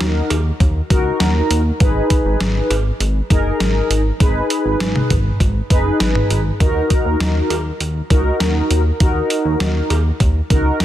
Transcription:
Already playing: D#4 F#4 A#4
0.00 D#2, snare, closed hi-hat
0.30 D#2, closed hi-hat, cowbell
0.60 D#2, kick, closed hi-hat
0.90 C#2 D#4 F#4 A#4, kick, closed hi-hat
1.20 D#2, snare, closed hi-hat
1.50 D#2, closed hi-hat
1.80 G#1 D#4 G#4 B4, kick, closed hi-hat
2.10 kick, closed hi-hat
2.25 G#1
2.40 G#1, snare, closed hi-hat
2.70 G#1, closed hi-hat, cowbell
3.00 G#1, closed hi-hat
3.30 F#1 D#4 G#4 A#4, kick, closed hi-hat
3.60 G#1, snare, closed hi-hat
3.90 G#1, closed hi-hat
4.20 G#1 D#4 G#4 B4, kick, closed hi-hat
4.50 closed hi-hat
4.65 G#1
4.80 G#1, snare, closed hi-hat
4.96 mid tom
5.10 G#1, kick, closed hi-hat, mid tom
5.40 G#1, kick, closed hi-hat
5.70 F#1 D#4 G#4 B4, kick, closed hi-hat
6.00 G#1, snare, closed hi-hat
6.15 mid tom
6.30 G#1, closed hi-hat
6.60 D#2 D#4 F#4 A#4, kick, closed hi-hat
6.90 kick, closed hi-hat
7.05 D#2
7.20 D#2, snare, closed hi-hat
7.50 D#2, closed hi-hat, cowbell
7.80 D#2, closed hi-hat
8.10 C#2 D#4 F#4 A#4, kick, closed hi-hat
8.40 D#2, snare, closed hi-hat
8.70 D#2, closed hi-hat
9.00 D#2 D#4 F#4 A#4, kick, closed hi-hat
9.30 closed hi-hat
9.45 D#2
9.60 D#2, snare, closed hi-hat
9.90 D#2, closed hi-hat, cowbell
10.20 D#2, kick, closed hi-hat
10.50 C#2 D#4 F#4 A#4, kick, closed hi-hat
10.80 D#2, snare, closed hi-hat

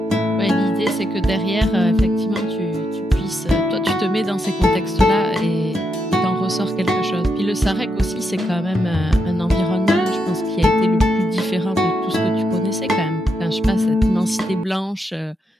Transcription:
Already playing: A3 C#4 E4 A4
0.10 A2 E3 E4 A4, shaker
0.48 A3 C#4 E4, shaker
0.86 C#4 A4, cross-stick, shaker
1.23 A3 E4, kick, shaker
1.61 E3 A3, kick, shaker
1.80 cross-stick
1.98 A3 A4, kick, shaker
2.36 E3 C#4, cross-stick, shaker
2.73 C#4 E4, shaker
2.92 shaker
3.11 D3 E3 F#4, kick, shaker
3.49 D4 E4, kick, shaker
3.86 F#4, cross-stick, shaker
4.24 D4, shaker
4.44 E4
4.62 E3 A3 A4, kick, shaker
4.99 D4 F#4 A4, kick, shaker
5.36 A3, cross-stick, shaker
5.74 D4 E4 F#4, shaker
5.93 E4
6.11 B2 A3 F#4, shaker
6.49 D4, shaker
6.68 shaker
6.87 F#4, cross-stick, shaker
7.25 D4, kick, shaker
7.62 F#3 A3, kick, shaker
7.99 D4 F#4, kick, shaker
8.19 shaker
8.37 A3, snare
8.74 D4 F#4, mid tom
8.94 floor tom
9.12 A2 E3 A4, kick, shaker
9.49 A3 E4, kick, shaker
9.87 C#4 F#4 G4, cross-stick, shaker
10.06 A4
10.25 A3 E4, shaker
10.45 E4, shaker
10.62 E3 A3 A4, kick, shaker
10.81 cross-stick
11.00 A3 A4, kick, shaker
11.20 shaker
11.38 E3 C#4, cross-stick, shaker
11.75 C#4 E4 F#4, shaker
12.13 A2 E3 E4 A4, shaker
12.50 A3 E4, shaker
12.89 C#4 A4, cross-stick, shaker
13.27 A3 E4, kick, shaker
13.64 E3 A3, kick, shaker
13.83 cross-stick
14.02 A3 A4, kick, shaker
14.21 shaker
14.39 E3 C#4, cross-stick, shaker

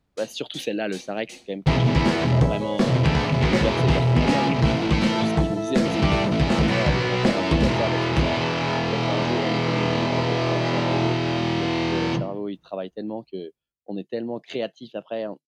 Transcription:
0.17 closed hi-hat
0.54 closed hi-hat
0.92 closed hi-hat
1.29 closed hi-hat
1.67 E2 B2 G#4 B4 E5, kick, open hi-hat
1.77 E2 B2
1.85 E2 B2 G#4 B4 E5
1.95 E3 B3 E4, kick
2.03 G#4 B4 E5, snare, open hi-hat
2.22 E2 B2 G#4 B4 E5
2.41 G#4 B4 E5, kick, open hi-hat
2.60 G#4 B4 C#5
2.78 G#4 B4 E5, snare, open hi-hat
2.88 E2 B2
2.95 E2 B2 G#4 B4 E5
3.04 D3 A3 D4, kick
3.14 G#4 B4 E5, kick, open hi-hat
3.24 muted distorted electric guitar stroke
3.32 E2 B2 G#4 B4 E5
3.41 B2 F#3 B3, kick
3.51 G#4 B4 C#5, snare, open hi-hat
3.59 E2 B2 E3, kick
3.67 G#4 B4 E5
3.79 E2 B2
3.86 B2 F#3 G#4 B4 E5, kick, open hi-hat
3.98 E2 B2
4.06 G#4 B4 E5
4.16 E2 B2, kick
4.25 C#3 G#3 C#4 G#4 B4 E5, snare, open hi-hat
4.43 G#4 B4 E5, muted distorted electric guitar stroke
4.54 E2 B2
4.62 A2 E3 E4 A4 E5, kick, open hi-hat
4.73 A2 E3
4.79 A2 E3 E4 A4 F#5
4.91 A3 E4 A4, kick
4.98 E4 A4 E5, open hi-hat
5.02 snare
5.16 A2 E4 A4 E5
5.20 E3
5.36 E4 A4 E5, kick, open hi-hat
5.56 E4 A4 E5
5.73 E4 A4 E5, snare, open hi-hat
5.85 A2 E3
5.92 A2 E3 E4 A4 E5
6.02 G3 D4 G4, kick
6.11 E4 A4 E5, kick, open hi-hat
6.23 muted distorted electric guitar stroke
6.28 A2 E3 E4 A4 E5
6.40 E3 B3 E4, kick
6.48 E4 A4 E5, snare, open hi-hat
6.58 A2 E3, kick
6.66 B2 F#3 F#4 B4 F#5, crash
6.71 B3
6.86 kick
7.04 F#4 B4 F#5
7.23 F#3 C#4 E4 F#4 A4 E5, snare, open hi-hat
7.41 E4 A4 E5
7.51 E3 B3, kick
7.60 E2 G#4 B4 E5, kick, snare
7.65 B2 E3
8.17 E2 B2, kick, crash
8.21 E3

